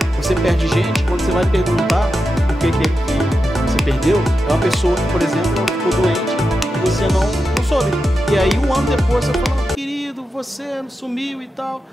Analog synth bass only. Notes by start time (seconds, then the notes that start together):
0.25 A1
0.37 A1
0.72 A1
0.84 A2
1.19 A1
1.31 A1
1.66 A1
1.79 A2
2.14 A1
2.26 A1
2.61 E2
2.73 C2
3.08 G1
3.20 G1
3.55 A1
3.67 A1
4.03 A1
4.15 A1
4.50 A1
4.62 A2
4.97 A1
5.09 A1
5.44 A1
5.56 A2
5.92 A1
6.04 A1
6.39 A1
6.51 A1
6.86 A1
6.98 A1
7.33 D2
7.45 D2
7.80 D2
7.93 D2
8.28 D2
8.40 D1
8.75 D2
8.87 D2
9.22 D2
9.34 D1
9.69 D2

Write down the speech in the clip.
você perde gente. Quando você vai perguntar por que, que, que, você perdeu, é uma pessoa que, por exemplo, ela ficou doente e você não, não soube. E aí, um ano depois, você fala, oh, querido, você sumiu e tal.